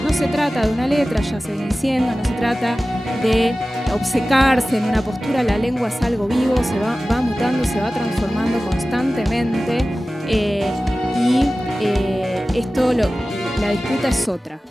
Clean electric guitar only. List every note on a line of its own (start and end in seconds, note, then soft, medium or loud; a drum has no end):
0.09 0.34 F#3 medium
0.09 0.35 C#4 medium
0.09 0.35 F4 medium
0.36 muted clean electric guitar stroke soft
0.51 0.62 F#3 medium
0.51 0.63 C#4 medium
0.51 0.64 F#4 medium
0.79 muted clean electric guitar stroke soft
0.91 1.11 F#3 medium
0.91 1.06 C#4 medium
0.91 1.04 F4 medium
1.06 muted clean electric guitar stroke soft
1.17 1.37 F#3 medium
1.17 1.32 C#4 medium
1.17 1.31 F4 medium
1.33 muted clean electric guitar stroke soft
1.44 muted clean electric guitar stroke soft
1.59 1.74 F#3 soft
1.59 1.73 C#4 medium
1.59 1.73 F4 medium
1.86 muted clean electric guitar stroke soft
1.97 2.18 B3 medium
1.97 2.13 D#4 medium
1.97 2.12 A#4 medium
2.13 muted clean electric guitar stroke soft
2.24 2.50 B3 medium
2.24 2.50 D#4 medium
2.24 2.51 A#4 medium
2.51 muted clean electric guitar stroke soft
2.66 2.76 B3 soft
2.66 2.77 D#4 medium
2.66 2.78 B4 medium
2.78 muted clean electric guitar stroke soft
2.93 muted clean electric guitar stroke soft
3.05 3.26 B3 medium
3.05 3.21 D#4 medium
3.05 3.19 A#4 loud
3.20 muted clean electric guitar stroke medium
3.32 3.53 B3 medium
3.32 3.48 D#4 medium
3.32 3.46 A#4 medium
3.47 muted clean electric guitar stroke soft
3.60 muted clean electric guitar stroke soft
3.74 3.89 B3 soft
3.74 3.89 D#4 medium
3.74 3.88 A#4 medium
4.01 muted clean electric guitar stroke soft
4.13 4.34 B3 medium
4.13 4.28 D#4 medium
4.13 4.27 A#4 medium
4.28 muted clean electric guitar stroke soft
4.40 4.51 A#3 medium
4.40 4.52 D4 medium
4.40 4.66 A#4 medium
4.51 4.65 B3 medium
4.51 4.66 D#4 medium
4.67 muted clean electric guitar stroke soft
4.83 4.93 B3 medium
4.83 4.94 D#4 medium
4.83 4.95 B4 medium
4.94 muted clean electric guitar stroke soft
5.10 muted clean electric guitar stroke soft
5.21 5.41 B3 medium
5.21 5.37 D#4 medium
5.21 5.36 A#4 medium
5.37 muted clean electric guitar stroke soft
5.48 5.69 B3 medium
5.48 5.64 D#4 medium
5.48 5.63 A#4 medium
5.64 muted clean electric guitar stroke soft
5.76 muted clean electric guitar stroke soft
5.91 6.05 B3 soft
5.91 6.05 D#4 medium
5.91 6.04 A#4 medium
6.18 muted clean electric guitar stroke soft
6.30 6.50 B3 medium
6.30 6.45 D#4 medium
6.30 6.44 A#4 medium
6.45 muted clean electric guitar stroke soft
6.57 6.82 F#3 medium
6.57 6.82 C#4 medium
6.57 6.83 F4 medium
6.83 muted clean electric guitar stroke soft
6.99 7.09 F#3 medium
6.99 7.10 C#4 medium
6.99 7.11 F#4 medium
7.10 muted clean electric guitar stroke soft
7.25 muted clean electric guitar stroke soft
7.36 7.57 F#3 medium
7.36 7.52 C#4 medium
7.36 7.51 F4 medium
7.52 muted clean electric guitar stroke medium
7.64 7.84 F#3 medium
7.64 7.79 C#4 medium
7.64 7.78 F4 medium
7.79 muted clean electric guitar stroke soft
7.91 muted clean electric guitar stroke soft
8.06 8.21 F#3 soft
8.06 8.20 C#4 medium
8.06 8.20 F4 medium
8.33 muted clean electric guitar stroke soft
8.44 8.65 F#3 medium
8.44 8.60 C#4 medium
8.44 8.59 F4 medium
8.60 muted clean electric guitar stroke soft
8.71 8.97 F#3 medium
8.71 8.97 C#4 medium
8.71 8.97 F4 medium
8.99 muted clean electric guitar stroke soft
9.14 9.24 F#3 soft
9.14 9.26 C#4 medium
9.14 9.27 F#4 medium
9.26 muted clean electric guitar stroke soft
9.41 muted clean electric guitar stroke soft
9.53 9.73 F#3 medium
9.53 9.68 C#4 medium
9.53 9.67 F4 medium
9.68 muted clean electric guitar stroke soft
9.80 10.00 F#3 medium
9.80 9.95 C#4 medium
9.80 9.94 F4 medium
9.95 muted clean electric guitar stroke soft
10.07 muted clean electric guitar stroke soft
10.22 10.37 F#3 soft
10.22 10.36 C#4 medium
10.22 10.36 F4 medium
10.49 muted clean electric guitar stroke soft
10.60 10.81 D#4 medium
10.60 10.75 F#4 medium
10.60 10.74 A#4 loud
10.75 muted clean electric guitar stroke soft
10.87 11.12 D#4 medium
10.87 11.13 F#4 medium
10.87 11.14 A#4 medium
11.14 muted clean electric guitar stroke soft
11.29 11.39 D#4 medium
11.29 11.40 F#4 medium
11.29 11.42 B4 medium
11.56 muted clean electric guitar stroke soft
11.66 11.88 D#4 medium
11.66 11.83 F#4 medium
11.66 11.82 A#4 medium
11.83 muted clean electric guitar stroke soft
11.94 12.15 D#4 medium
11.94 12.09 F#4 medium
11.94 12.08 A#4 medium
12.09 muted clean electric guitar stroke soft
12.21 muted clean electric guitar stroke soft
12.36 12.51 D#4 soft
12.36 12.51 F#4 medium
12.36 12.50 A#4 medium
12.63 muted clean electric guitar stroke soft
12.74 12.95 D#4 medium
12.74 12.90 F#4 medium
12.74 12.88 A#4 medium
12.89 muted clean electric guitar stroke soft
13.02 13.13 C4 medium
13.02 13.14 G4 medium
13.02 13.28 A#4 medium
13.13 13.28 C#4 medium
13.13 13.28 G#4 medium
13.29 muted clean electric guitar stroke soft
13.44 13.55 C#4 medium
13.44 13.56 G#4 medium
13.44 13.57 C#5 medium
13.56 muted clean electric guitar stroke soft
13.72 muted clean electric guitar stroke soft
13.83 14.04 C#4 medium
13.83 13.99 G#4 medium
13.83 13.98 A#4 medium
13.99 muted clean electric guitar stroke medium
14.10 14.25 C#4 medium
14.10 14.25 G#4 medium
14.10 14.24 A#4 medium